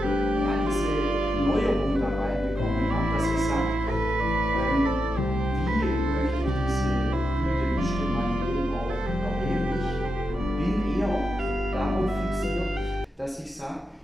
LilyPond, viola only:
\new Staff \with { instrumentName = "Viola" } { \time 4/4 \key g \mixolydian \tempo 4 = 92 b'8 d''8 d''2 b'4 | c''8 d''8 c''4 a'8 d''4. | c''4 c''4 d''4 c''8 c''8 | d''4 c''2 b'8 c''8 |
d''4 g''8 f''8 d''8 e''8 f''8 g''8 | }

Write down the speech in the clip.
ja, diese Neuerung da reinbekommen habe, dass ich sage, ähm, wie möchte ich diese blühende Wüste in meinem Leben auch erleben? Ich bin eher darauf fixiert, dass ich sage,